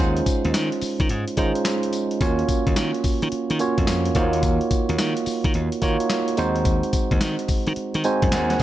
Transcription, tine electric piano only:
0.00 G#3 C#4 D#4 F4 C5
1.37 G#3 C#4 D#4 F4 C5
2.21 A#3 C#4 F4 F#4 C#5
3.60 A#3 C#4 F4 F#4 C#5
4.15 A#3 D#4 F4 F#4 C5
4.23 C#5
5.82 A#3 D#4 F4 F#4 C#5
6.37 G#3 C4 D#4 F#4 C5
8.04 G#3 C4 D#4 F#4 C5 G#5
8.32 C5 F#5 G#5
8.50 A#4 F#5

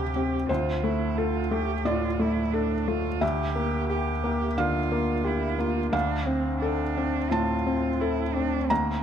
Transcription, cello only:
Already playing: G4
0.50 F4
0.84 E4
1.18 F4
1.52 G4
1.86 F4
2.21 E4
2.54 D4
2.88 F4
3.23 G4
3.90 G4
4.60 F4
5.27 E4
5.60 F4
5.92 D4
6.26 C4
6.61 D4
7.30 F4
8.01 E4
8.34 D4
8.69 A#3

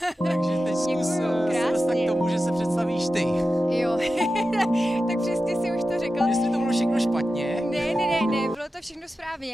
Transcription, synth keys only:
0.20 F3
0.70 F3
0.95 F3
2.20 F3
2.70 F3
2.96 F3
4.21 A#3
4.70 A#3
4.95 A#3
6.20 A#3
6.70 A#3
6.95 A#3
8.21 A3

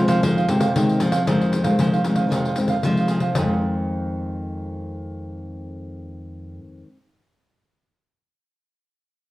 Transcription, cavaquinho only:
0.09 G#4 C5 F5
0.23 D#4 G#4 C5 F5
0.37 G#4 C5 F5
0.48 muted cavaquinho stroke
0.60 G#4 C5 F5
1.00 D#4 G#4 C5 F5
1.12 G#4 C5 F5
1.27 D#4 G#4 C5 F5
1.52 muted cavaquinho stroke
1.64 G#4 C5 F5
1.79 D#4 G#4 C5 F5
1.93 G#4 C5 F5
2.04 D#4 G#4 C5 F5
2.16 G#4 C5 F5
2.32 D#4 G#4 C5 F5
2.46 G#4 C5 F5
2.58 muted cavaquinho stroke
2.69 G#4 C5 F5
2.98 G#4 C5 F5
3.09 D#4 G#4 C5 F5
3.22 G#4 C5 F5
3.37 D#4 G#4 C5 F5

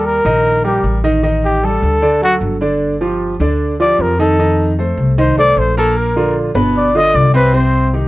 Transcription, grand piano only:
Already playing: G3 G4 A#4
0.25 D#3 D#4 D#5
0.64 G3 G4 A#4
1.04 D#3 D#4 D#5
1.23 D#3 D#4 D#5
1.63 G3 G4 A4
2.02 D3 D4 D5
2.22 F#3 F#4 A4
2.61 D3 D4 D5
3.01 F3 F4 G4
3.40 D3 D4 D5
3.80 F3 F4 G4
4.19 D#3 D#4 D#5
4.39 D#3 D#4 D#5
4.79 A3 A4 C5
5.18 D#3 D#4 D#5
5.37 A3 A4 C5
5.77 A#2 A#3 A#4
6.16 D3 D4 F4
6.55 B2 B3 B4
6.95 D3 D4 F4
7.34 C3 C4 C5
7.54 C3 C4 C5
7.93 D#3 D#4 G4

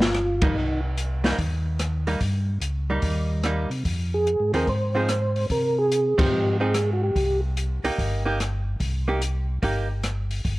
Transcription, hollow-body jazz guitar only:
0.42 G3 A#3 D#4
1.24 G3 A#3 D#4
2.07 G3 A#3 D#4
2.90 G3 A#3 D#4
3.44 G3 A#3 D#4
4.54 F3 C4 D#4 G#4
4.95 F3 C4 D#4 G#4
6.18 F3 C4 D#4
6.60 F3 C4 D#4 G#4
7.84 A#3 D#4 G4
8.25 A#3 D#4 G4
9.08 A#3 D#4 G4
9.62 A#3 D#4 G4

